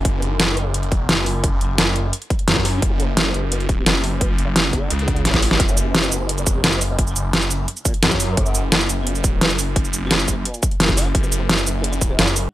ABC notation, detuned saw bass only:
X:1
M:4/4
L:1/8
Q:1/4=173
K:F#m
V:1 name="Detuned saw bass" clef=bass
z3 F,,,3 F,,,2- | F,,, F,,,3 z2 F,,2 | F,,,3 F,,,3 F,,,2- | F,,, F,,,3 C,,2 A,,,2 |
F,,,3 F,,,3 F,,,2- | F,,, F,,,3 z2 F,,2 | F,,,3 F,,,3 F,,,2- | F,,, F,,,3 z2 F,,,2 |
F,,,3 F,,,3 F,,,2 |]